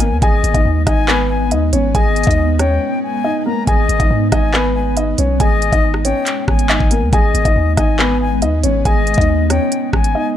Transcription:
Already playing: G#1 G#3 B3 G#5
0.00 A#3 A#4, closed hi-hat
0.11 D#2
0.22 G#1 B3 G#4 D#5 G#5, kick, closed hi-hat
0.44 G#1, closed hi-hat
0.54 G#1 D#4 D#5, kick, closed hi-hat
0.65 D#2
0.87 G#1 D#4 D#5 G#5, kick, cross-stick, closed hi-hat
1.08 B3 B4, clap
1.30 G#5
1.51 D#2 D#4 D#5, closed hi-hat
1.73 G#1 C#4 C#5, closed hi-hat
1.95 G#1 G#4 D#5 G#5, kick, closed hi-hat
2.16 closed hi-hat
2.23 D#2 D#5, kick, closed hi-hat
2.28 D#4, closed hi-hat
2.59 C#4 C#5 G5, cross-stick, closed hi-hat
3.03 G#5
3.24 D#4 D#5
3.46 A#3 A#4 A#5
3.67 G#1 G#4 D#5 G#5, kick, closed hi-hat
3.89 G#1, closed hi-hat
4.00 G#1 D#4 D#5, kick, closed hi-hat
4.10 G#2
4.32 G#1 D#4 D#5 G#5, kick, cross-stick, closed hi-hat
4.54 B3 B4, clap
4.75 G#5
4.97 D#4 D#5, closed hi-hat
5.18 B1 C#4 C#5, closed hi-hat
5.40 G#1 G#4 D#5 G#5, kick, closed hi-hat
5.62 closed hi-hat
5.72 G#1 D#4 D#5, kick, closed hi-hat
5.94 cross-stick
6.05 C#4 C#5 G5, closed hi-hat
6.26 clap, closed hi-hat
6.48 G#1 G#5, kick, cross-stick
6.59 closed hi-hat
6.69 D#4 D#5, clap
6.80 G#1, kick
6.91 A#3 A#4, closed hi-hat
7.02 D#2
7.12 G#1 G#3 B3 G#4 D#5 G#5, kick, closed hi-hat
7.34 G#1, closed hi-hat
7.45 G#1 D#4 D#5, kick, closed hi-hat
7.56 D#2
7.77 G#1 D#4 D#5 G#5, kick, cross-stick, closed hi-hat
7.99 B3 B4, clap
8.21 G#5
8.42 D#2 D#4 D#5, closed hi-hat
8.63 G#1 C#4 C#5, closed hi-hat
8.85 G#1 G#4 D#5 G#5, kick, closed hi-hat
9.07 closed hi-hat
9.14 D#2 D#5, kick, closed hi-hat
9.18 D#4, closed hi-hat
9.50 C#4 C#5 G5, cross-stick, closed hi-hat
9.72 closed hi-hat
9.93 G#1 G#5, kick, cross-stick
10.04 closed hi-hat
10.15 D#4 D#5

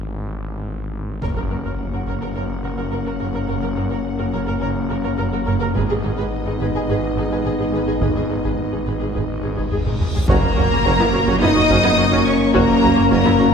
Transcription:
Already playing: G#1
1.22 F#1 F#2 A#3 C#4 A#4 C#5 F#5, taiko, impact
1.36 F#2 A#4
1.50 F#1 F#2 F#4 A#4
1.65 F#2 A#4 C#5
1.93 F#2 F#4 A#4
2.07 F#1 F#2 A#4 C#5, taiko
2.21 F#2 A#4
2.35 F#1 F#2 A#4 C#5
2.64 F#1 F#2 F#4 A#4
2.77 F#2 A#4 C#5
2.92 F#1 F#2 A#4
3.06 F#2 F#4 A#4
3.20 F#1 F#2 A#4 C#5
3.34 F#2 A#4
3.48 F#1 F#2 A#4 C#5
3.62 F#2 A#4
3.76 F#1 F#2 F#4 A#4
3.90 F#2 A#4 C#5
4.19 F#2 F#4 A#4
4.32 F#1 F#2 A#4 C#5
4.47 F#2 A#4
4.61 F#1 F#2 A#4 C#5
4.90 F#1 F#2 F#4 A#4
5.04 F#2 A#4 C#5
5.18 F#1 F#2 A#4
5.33 F#2 F#4 A#4
5.46 F#1 F#2 A#4 C#5
5.60 F#2 A#4
5.75 G#1 G#2 B3 D#4 G#4 B4 D#5, taiko
5.89 G#2 G#4
6.03 G#1 G#2 D#4 G#4
6.17 G#2 G#4 B4
6.45 G#2 D#4 G#4
6.60 G#1 G#2 G#4 B4, taiko
6.74 G#2 G#4
6.89 G#1 G#2 G#4 B4
7.16 G#1 G#2 D#4 G#4
7.30 G#2 G#4 B4
7.45 G#1 G#2 G#4
7.59 G#2 D#4 G#4
7.73 G#1 G#2 G#4 B4
7.87 G#2 G#4
8.01 G#1 G#2 G#4 B4, taiko, reverse cymbal
8.15 G#2 G#4
8.29 G#1 G#2 D#4 G#4
8.44 G#2 G#4 B4, taiko
8.72 G#2 D#4 G#4
8.86 G#1 G#2 G#4 B4
9.00 G#2 G#4
9.14 G#1 G#2 G#4 B4, taiko
9.43 G#1 G#2 D#4 G#4
9.57 G#2 G#4 B4, taiko
9.72 G#1 G#2 G#4, taiko low-mid
9.85 G#2 D#4 G#4, taiko mid
10.00 G#1 G#2 G#4 B4, taiko low-mid
10.14 G#2 G#4, taiko low
10.28 F#1 F#2 A#3 C#4 F#4 A#4 A#5, taiko, impact
10.56 F#1 F#2 C#4 F#4, taiko low
10.70 F#2 A#3 C#4
10.84 F#1 F#2 C#4 F#4, taiko
10.99 F#2 B3 E4
11.13 F#1 F#2 C#4 F#4
11.27 F#2 C#4 F#4, taiko
11.41 F#1 F#2 B3 D#4 E4 D#5 D#6
11.56 F#2 C#4 F#4
11.70 F#1 F#2 C#4 F#4, taiko
11.83 F#2 B3 E4
11.97 F#1 F#2 C#4 F#4
12.12 F#2 C#4 F#4
12.26 C#4 C#5 C#6
12.54 F#1 F#2 A#3 C#4 F#4 A#4 A#5, taiko
12.82 F#1 F#2 C#4 F#4, taiko low
12.96 F#2 A#3 C#4
13.10 F#1 F#2 A#3 C#4 F#4 A#4 A#5, taiko
13.25 F#2 B3 E4
13.39 F#1 F#2 C#4 F#4

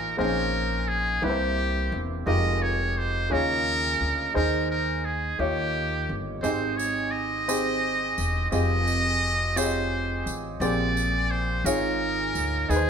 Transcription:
Already playing: A1 G#2 A#3 D#4 F4 G#4 A#4 C5
0.17 A#1 A#2 A#3 C4 D#4 G#4 A#4 C5
0.24 C#4
0.88 G#4
1.22 C2 C3 A#3 C4 E4 G4 B4
1.29 C5
1.92 E1
2.26 F1 G#3 D#4 F4 G4 A#4 D#5
2.62 C#5
2.98 C5
3.30 D#2 C#3 A#3 D#4 F4 G#4 A#4 C#5
4.01 D2
4.34 D#2 D#3 D#4 G#4 A#4 C5
4.70 A#4
5.05 G#4
5.39 D#2 D#3 A#3 D#4 F4 G4 C#5
6.09 G1
6.42 G#1 G#2 C4 D#4 G4 G#4 C5 D#5, tambourine
6.77 C#5, tambourine
7.11 D#5
7.48 C4 D#4 G4 G#4 C5, tambourine
8.18 E1, tambourine
8.51 F1 C4 F4 G4 G#4 D#5, tambourine
8.88 tambourine
9.56 C4 F4 G4 G#4 C5 C#5, tambourine
9.64 D#5
10.26 A1, tambourine
10.60 A#1 A#2 C4 G4 G#4 A#4 D5, tambourine
10.97 tambourine
11.31 C5
11.64 G#1 G#2 F4 G#4 A#4 C#5, tambourine
12.35 D2, tambourine
12.69 D#2 D#3 D#4 G#4 B4, tambourine
12.76 C5

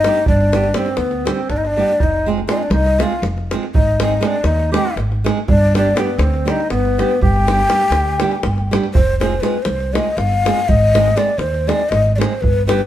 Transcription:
Already playing: D#4 D#5
0.04 G3 B3 D4 G4, davul high
0.16 davul high
0.26 G1 D4 D5, davul low
0.41 davul high
0.52 G3 B3 D4 G4, davul high
0.64 davul high
0.74 G3 B3 C4 D4 G4 C5, davul high
0.86 davul high
0.97 D2 B3 B4, davul high
1.11 davul high
1.25 G3 B3 C4 D4 G4 C5, davul high
1.49 G1 D4 D5, davul high, davul low
1.57 D#4 D#5
1.65 D4 D5, davul high
1.77 G3 B3 D4 G4
1.89 davul high
1.99 F1 D#4, davul low
2.04 D#5
2.26 G#3 C4 F4 G#4
2.38 davul high
2.47 G#3 C4 D4 F4 G#4 D5, davul high
2.53 D#4
2.57 D4 D#5
2.63 D5
2.70 C2 D#4 D#5, davul high
2.86 davul high
2.99 G#3 C4 F4 G#4 F5, davul high
3.12 davul high
3.22 F1, davul high
3.38 davul high
3.51 G#3 C4 F4 G#4, davul high
3.63 davul high
3.74 G#1 D#4 D#5, davul low
4.00 G#3 C4 D#4 G#4 D#5, davul high
4.11 davul high
4.21 G#3 C4 D4 D#4 G#4, davul high
4.25 D5
4.44 D#2 D#4 D#5, davul high
4.59 davul high
4.72 G#3 C4 D#4 G4 G#4 G5, davul high
4.86 davul high
4.96 G#1, davul high
5.12 davul high
5.24 G#3 C4 D#4 G#4, davul high
5.37 davul high
5.48 G1 D4 D5, davul low
5.74 G3 B3 D4 G4 D5, davul high
5.94 G3 B3 D4 G4, davul high
5.99 B4
6.17 D2 C4 C5, davul high
6.34 davul high
6.45 G3 B3 D4 D#4 G4, davul high
6.50 D#5
6.60 davul high
6.69 G1 B3 B4, davul high
6.85 davul high
6.98 G3 B3 D4 G4, davul high
7.11 davul high
7.21 G1 G4 G5, davul low
7.36 davul high
7.47 G3 B3 D4 G4, davul high
7.59 davul high
7.69 G3 B3 D4 G4, davul high
7.81 davul high
7.91 D2, davul high
8.20 G3 B3 D4 G4, davul high
8.31 davul high
8.43 G1, davul high, davul low
8.58 davul high
8.71 G3 B3 D4 G4, davul high
8.84 davul high
8.94 F1 C5, davul low
9.20 G#3 C4 F4 G#4 C5, davul high
9.32 davul high
9.40 G#3 C4 F4 G#4 B4, davul high
9.63 C2 C5, davul high
9.80 davul high
9.93 G#3 C4 F4 G#4 D#5, davul high
10.06 davul high
10.17 G1 F5, davul high
10.32 davul high
10.45 G#3 C4 F4 G#4, davul high
10.57 davul high
10.69 G#1 D#5, davul low
10.95 G#3 C4 D#4 G#4, davul high
11.07 davul high
11.16 G#3 C4 D#4 G#4 D5, davul high
11.38 D#2 C5, davul high
11.54 davul high
11.67 G#3 C4 D#4 G#4 D5, davul high
11.80 davul high
11.89 G#1 D#5, davul high
12.06 davul high
12.15 G#3 C4 D#4 C5 D5
12.20 G#4, davul high
12.33 davul high
12.41 G1 B4, davul low
12.67 G3 B3 D4 G4 B4, davul high
12.79 davul high

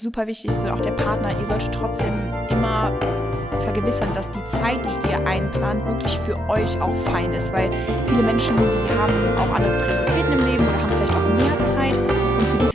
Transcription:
0.48 A#1 A#2 A#3 D4 F4 A4 A#4 D5 F5, cajon bass
0.79 D4 A4 A#4 C5, cajon slap
0.98 A1 D4 A4 A#4 C5, cajon slap
1.30 cajon bass
1.40 cajon slap
1.49 A#1 D4 A4 A#4 G5, cajon bass
1.80 D4 A4 A#4 F5, cajon slap
1.99 A#1 A#4 D5 G5, cajon bass, cajon slap
2.31 A4 D5 F5 A5, cajon slap
2.50 B1 B2 B3 D4 F4 G4 B4 D5 F5, cajon bass
2.82 D4 G4 B4 G5, cajon slap
3.01 A1 D4 G4 B4 F5, cajon slap
3.33 cajon bass
3.42 cajon slap
3.51 G1 D4 G4 B4 F5, cajon bass
3.83 D4 G4 B4 D5, cajon slap
4.02 A1 F4 D5 A5 D6, cajon bass, cajon slap
4.34 A4 F5 B5, cajon slap
4.53 C2 C3 A#3 C4 E4 G4 A#4 E5, cajon bass
4.60 C5
4.84 C4 G4 A#4 G5, cajon slap
5.04 D2 C4 G4 A#4 D5, cajon slap
5.35 cajon bass
5.45 cajon slap
5.54 C2 C4 G4 A#4 C5, cajon bass
5.85 C4 G4 A#4 E5, cajon slap
6.05 E1 G4 D5 E5 G5, cajon bass, cajon slap
6.36 E4 C5 E5 A#5, cajon slap
6.55 F1 A3 C4 F4 A4 C5 F5, cajon bass
6.87 C4 F4 A4 G5, cajon slap
7.05 A1 C4 F4 A4 G5, cajon slap
7.37 cajon bass
7.47 cajon slap
7.55 A#1 C4 F4 A4 D#5, cajon bass, cajon slap
7.72 G4
7.87 C2 A3 C4 F4 A4 F5, cajon slap
7.97 D#3 C4, cajon slap
8.07 A1 C4 G4, cajon bass, cajon slap
8.22 C4 F4 A4 F5
8.39 cajon slap
8.48 cajon slap
8.57 A#1 A#2 D3 F3 A#3 C4 D4 F4 A4 C5, cajon bass
8.89 G1 A#3 D4 F4 A4 A#4 C5, cajon slap, clap
9.08 A1, cajon slap
9.23 A#3 D4 F4 A4 C5
9.38 cajon bass, clap
9.49 cajon slap
9.57 A#1 A#3 D4 F4 A4 C5 D5, cajon bass
9.88 A#3 D4 F4 A4 D5, cajon slap, clap
10.07 D2 D4 F4 A#4, cajon bass, cajon slap
10.23 A#3 D4 F4 A4 C5
10.39 D2, cajon slap, clap
10.59 D#2 D#3 G3 A#3 D4 D#4 F4 G4 D5, cajon bass
10.89 D2 A#3 D4 D#4 F4 G4 A4, cajon slap, clap
11.09 F2, cajon slap
11.25 A#3 D#4 F4 G4 D5
11.40 cajon bass, clap
11.50 cajon slap
11.59 G1 G2 F3 G3 B3 D4 F4 G4 D5, cajon bass
11.65 G4
11.90 B3 D4 F4 G4 B4, cajon slap, clap
12.09 B1 B3 D4 G4, cajon bass, cajon slap
12.24 B3 D4 F4 G4 D5
12.41 D2, cajon slap, clap
12.58 D#2 D#3 A#3 C4 D4 D#4 F4 G4 A4 C5, cajon bass
12.65 G4

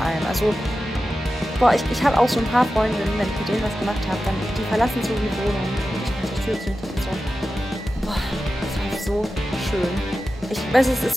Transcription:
0.05 D2 A#2 F3 A#3, kick, crash
0.20 D2 A#2 F3 A#3, snare
0.35 D2 A#2 F3 A#3, kick, crash
0.49 D2 A#2 F3 A#3, snare
0.64 D2 A#2 F3 A#3, kick, snare
0.80 A#2 F3 A#3
0.95 D2 A#2 F3 A#3, kick, mid tom
1.09 D#2 D#3 A#3 D#4, floor tom
1.25 D#2 D#3 A#3 D#4, kick, crash
1.40 D#2 D#3 A#3 D#4, snare
1.54 D#2 D#3 A#3 D#4, kick, crash
1.69 D#2 D#3 A#3 D#4, snare
1.85 D#2 D#3 A#3 D#4, kick, crash
1.99 D#3 A#3 D#4, snare
2.08 kick
2.16 D#2 D#3 A#3 D#4, kick, crash
2.30 C3 D#3 A#3 D#4, snare
2.39 kick
2.46 D#2 D#3 A#3 D#4, kick, crash
2.60 D#2 D#3 A#3 D#4, snare
2.76 D#2 D#3 A#3 D#4, kick, crash
2.91 D#2 D#3 A#3 D#4, snare
3.06 D#2 D#3 A#3 D#4, kick, crash
3.22 D#3 A#3 D#4, snare
3.29 kick
3.36 D#2 D#3 A#3 D#4, kick, crash
3.52 C3 D#3 A#3 D#4, snare
3.59 kick
3.66 G#1 G#2 D#3 G#3, kick, crash
3.81 G#1 G#2 D#3 G#3, snare
3.96 G#1 G#2 D#3 G#3, kick, crash
4.10 G#1 G#2 D#3 G#3, snare
4.26 G#1 G#2 D#3 G#3, kick, crash
4.42 G#2 D#3 G#3, snare
4.49 kick
4.56 G#1 G#2 D#3 G#3, kick, crash
4.71 F2 G#2 D#3 G#3, snare
4.79 kick
4.87 C2 C3 G3 C4, kick, crash
5.01 C2 C3 G3 C4, snare
5.17 C2 C3 G3 C4, kick, crash
5.31 C2 C3 G3 C4, snare
5.46 C2 C3 G3 C4, kick, snare
5.61 C3 G3 C4, snare
5.77 C2 C3 G3 C4, kick, snare
5.91 A#2 C3 G3 C4, snare
6.06 C2 C3 G3 C4, kick, crash
6.23 snare
6.36 G2 G3 D4 G4, kick, crash
6.54 snare
6.67 kick, crash
6.83 snare
6.97 C2 C3 G3 C4, kick, crash
7.12 D2 D3 A3 D4, snare
7.26 C2 C3 G3 C4, kick, crash
7.43 snare
7.56 G2 G3 D4 G4, kick, crash
7.72 snare
7.87 kick, crash
8.03 snare
8.15 C2 C3 G3 C4, kick, crash
8.30 D2 D3 A3 D4, snare
8.46 C2 C3 G3 C4, kick, crash
8.62 snare
8.76 G2 G3 D4 G4, kick, crash
8.93 snare
9.07 kick, crash
9.24 snare
9.37 D2 D3 A3 D4, kick, crash
9.52 C2 C3 G3 C4, snare
9.67 C2 C3 G3 C4, kick, crash
9.83 snare
9.97 G2 G3 D4 G4, kick, crash
10.13 snare
10.26 kick, crash
10.43 snare
10.57 D2 D3 A3 D4, snare
10.71 C2 C3 G3 C4, floor tom
10.87 C2 C3 G3 C4, kick, open hi-hat
11.01 C2 C3 G3 C4, snare

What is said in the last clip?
allem. Also boah, ich, ich habe auch so ein paar Freundinnen, wenn ich mit denen was gemacht habe, dann die verlassen so die Wohnung und ich mache die Tür zu und ich denke mir so, boah, das war so schön. Ich weiß, es ist